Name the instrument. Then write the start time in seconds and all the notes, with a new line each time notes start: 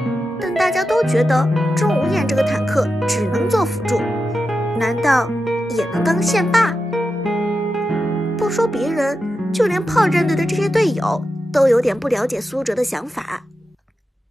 hollow-body jazz guitar
Already playing: C#5
0.06 A#3
0.40 G#4
0.56 E5
0.89 D#5
1.03 D#3 B3 G4
1.37 G4
1.52 F3
1.56 B4
1.84 G3
1.90 D#5
2.01 G#2 B3 D#4 F#4
2.38 D#5
2.85 D#4 F#4
3.02 B4
3.32 B3 A#4
3.82 G#2 G#4
3.98 A#2 A#3 D#4 F4
4.35 A#4
4.49 G#4
4.81 A#4
4.98 A#4
5.29 A#3
5.47 A#4
5.79 C#5
5.94 F3 G#3 D#4 F4
6.28 C#5
6.44 F4
6.93 A#4
7.24 G#3 G#4
7.74 G#4
7.89 E3 G#3 C#4 F#4
8.40 F#4
8.73 C#4 F#4
9.21 G#3
9.39 F#3
9.71 E3
9.87 D#3
9.97 F#3
10.07 C#4
10.20 F#4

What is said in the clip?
但大家都觉得钟无艳这个坦克只能做辅助，难道也能当线霸？不说别人，就连炮战队的这些队友都有点不了解苏哲的想法。